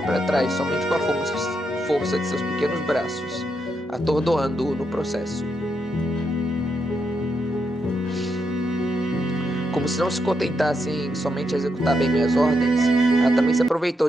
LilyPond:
<<
  \new Staff \with { instrumentName = "Viola" } { \time 6/8 \key e \lydian \tempo 4. = 61 ais'2. | b'2~ b'8 r8 | b2.~ | b2. |
b2.~ | b2~ b8 r8 | b'8 gis'8 b'2 | }
  \new Staff \with { instrumentName = "Felt piano" } { \time 6/8 \key e \lydian << { fis''4. dis''4. | cis''4. r4. | r2. | r2. |
r2. | r2. | r2. | } \\ { fis,8 <ais dis''>8 <fis' dis''>8 fis'8 <ais dis''>8 <fis' dis''>8 | fis,8 <b cis''>8 <fis' cis''>8 <fis' cis''>8 <b cis''>8 <fis' cis''>8 | e,8 gis'8 b8 gis'8 b,8 gis'8 | e,8 b8 b,8 gis'8 b,8 gis'8 |
fis,8 fis'8 b8 fis'8 cis8 fis'8 | fis,8 b8 cis8 fis'8 cis8 fis'8 | e,8 gis'8 b8 e''8 gis'8 b8 | } >> }
  \new Staff \with { instrumentName = "Cello" } { \time 6/8 \key e \lydian dis'8 cis'8 dis'8 gis'8 fis'8 dis'8 | fis'2~ fis'16 r8. | gis2.~ | gis2. |
fis2.~ | fis4. fis4. | b2. | }
>>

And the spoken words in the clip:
para trás somente com a força de seus pequenos braços, atordoando-o no processo. Como se não se contentasse em somente executar bem minhas ordens, ela também se aproveitou